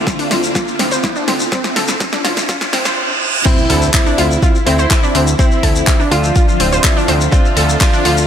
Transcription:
Already playing: D3 C4 E4 F4, riser
0.07 kick, snare, shekere
0.19 D4, open hi-hat, shekere
0.31 D2 F4, snare, open hi-hat
0.43 shekere
0.55 F4, kick, snare, shekere
0.67 shekere
0.79 D2 C4, snare, open hi-hat
0.92 C5, shekere
1.03 E4, kick, snare, shekere
1.16 D4, shekere
1.28 D2 C4, snare, open hi-hat
1.40 shekere
1.52 C4, kick, snare, shekere
1.64 snare, shekere
1.76 D2 A4, snare, open hi-hat
1.88 snare, shekere
2.00 kick, snare, shekere
2.12 D4, snare, shekere
2.24 D2 F4, snare, open hi-hat
2.37 snare, open hi-hat, shekere
2.49 F4, kick, snare, reverse cymbal, shekere
2.61 snare, shekere
2.73 D1 C4, snare, open hi-hat
2.85 C5, snare, shekere
3.45 D3 F3 C4 E4 C5 E5, kick, closed hi-hat, crash, impact, shekere
3.58 shekere
3.70 D2 A4 A5, snare, closed hi-hat, open hi-hat
3.82 closed hi-hat, shekere
3.94 C4 E4, kick, snare, clap, open hi-hat, shekere
4.06 D4 D5, shekere
4.18 D2 F4 F5, closed hi-hat, open hi-hat
4.31 shekere
4.42 F4 F5, kick, closed hi-hat, shekere
4.55 shekere
4.66 D2 C4 E4 C5, closed hi-hat, open hi-hat
4.79 C5 C6, shekere
4.90 E4 E5, kick, snare, clap, closed hi-hat, shekere
5.03 D4 D5, shekere
5.15 D2 C4 C5, closed hi-hat, open hi-hat
5.27 shekere
5.39 C4 E4 C5, kick, closed hi-hat, shekere
5.51 shekere
5.63 D2 A4 A5, kick, snare, closed hi-hat, open hi-hat
5.75 shekere
5.87 kick, snare, clap, closed hi-hat, shekere
6.00 D4 D5, snare, shekere
6.11 D2 D4 F4 F5, closed hi-hat, open hi-hat
6.24 closed hi-hat, shekere
6.35 F4 F5, kick, closed hi-hat, shekere
6.49 shekere
6.60 D1 C4 C5, closed hi-hat, open hi-hat
6.72 C5 C6, shekere
6.83 E4 E5, kick, snare, clap, closed hi-hat, shekere
6.97 D4 D5, shekere
7.08 D2 C4 C5, closed hi-hat, open hi-hat
7.21 shekere
7.32 C4 D4 F4 C5, kick, closed hi-hat, shekere
7.45 shekere
7.57 D2 A4 A5, snare, closed hi-hat, open hi-hat
7.69 closed hi-hat, shekere
7.80 D4 F4, kick, snare, clap, open hi-hat, shekere
7.93 D4 D5, shekere
8.05 D2 F4 F5, closed hi-hat, open hi-hat
8.17 shekere

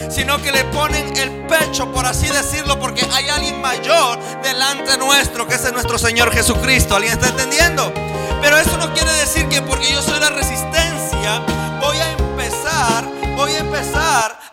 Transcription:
Already playing: D#2 A#2 D#3 A#3 D#4 G4 A#4 C5 D#5 G5
0.19 D#2, snare
0.37 snare
0.54 C2 A#3 D#4 G4 A#4 C5, snare
0.73 snare
0.89 C#2 C#3 G#3 C#4 F4 G#4 C#5, kick, closed hi-hat
1.25 closed hi-hat
1.43 G#3 C#4 F4 C#5
1.60 C#2 C5, snare, closed hi-hat
1.95 C#3 G#3 C#4 F4 F5, kick, closed hi-hat
2.30 C#2 C#5, closed hi-hat
2.66 C#2 G#3 C#4 F4 C#5, kick, closed hi-hat
3.01 C#2 C#5, snare, closed hi-hat
3.36 D2 G#3 C#4 F4 C#5, kick, closed hi-hat
3.71 D#3 A#3 C4 D#4 G4 A#4 C5
4.25 A#3 D#4 G4 C5
4.78 A#3 D#4 G4 C5
5.13 snare
5.48 A#3 D#4 G4 A#4, high tom
5.84 A#4, mid tom
6.01 mid tom
6.18 A#3 D#4 G4 C5 D#5, floor tom
6.37 floor tom
6.54 D#2 D#3 D#4 G4 A#4 D#5, kick, crash, tambourine
6.91 A#4, ride, tambourine
7.08 D#2
7.24 D#4 G4 A#4, snare, ride, tambourine
7.34 C5
7.40 A#4
7.60 D#2 D#4 G4 A#4, kick, ride, tambourine
7.78 tambourine
7.96 D#2 G#4, ride
8.12 D#4 G4 C5, snare, tambourine
8.30 D#2 A#4, kick, ride, tambourine
8.66 D#2 D#4 G4 A#4 C#5, snare, ride, tambourine
9.02 D2 C5, kick, ride, tambourine
9.20 tambourine
9.36 D#2 D#3 C#4 D#4 G4, kick, ride, tambourine
9.72 A#4, kick, ride, tambourine
9.90 D#2, tambourine
10.07 D#4 G4 A#4 C5, snare, ride, tambourine
10.41 D#2 D#4 G4 C5, kick, ride, tambourine
10.60 tambourine
10.78 D#2, kick, ride
10.95 D#4 G4 C5, snare, tambourine
11.13 D#2 G4 A#4 G5, kick, ride, tambourine
11.48 D#2 D#4 G4 A#4, snare, ride, tambourine
11.66 tambourine
11.83 C2 C5, ride, tambourine
12.02 tambourine
12.17 C#2 C#3 C#4 F4 G#4 G#5, kick, ride, tambourine
12.53 A#4, ride, tambourine
12.72 C#2
12.88 C#4 F4 G#4 A#4, snare, ride, tambourine
13.23 C#2 C#4 F4 G#4, kick, ride, tambourine
13.59 C#2, ride
13.77 C#4 F4 G#4, tambourine
13.94 C#2 A#4, kick, ride, tambourine

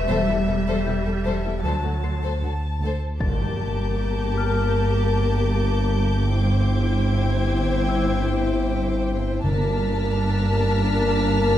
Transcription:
Already playing: E1 E5
0.08 E1 E2 G3 A4 C5
0.28 E2 E4 A4
0.47 E1 E2 A4
0.67 E2 A4 C5
0.86 E1 E2 E4 A4 G5 G6
1.06 E2 A4
1.25 E1 E2 A4 C5
1.45 E2 E4 A4
1.64 D2 F#3 A4 C5 A5
1.84 D2 F#4 A4
2.03 D2 A4 C6 C7
2.23 D2 A4 C5
2.43 D2 F#4 A4
2.81 D2 A4 C5
3.19 G1 G2 A#3 G4 A#4 A5 D6 G6 A6, impact
4.38 F6
6.31 C4 E4 C5 G5
6.98 G#6
7.88 G5 E6
9.43 G1 G2 A#3 D4 A#4 A5 F6 B6

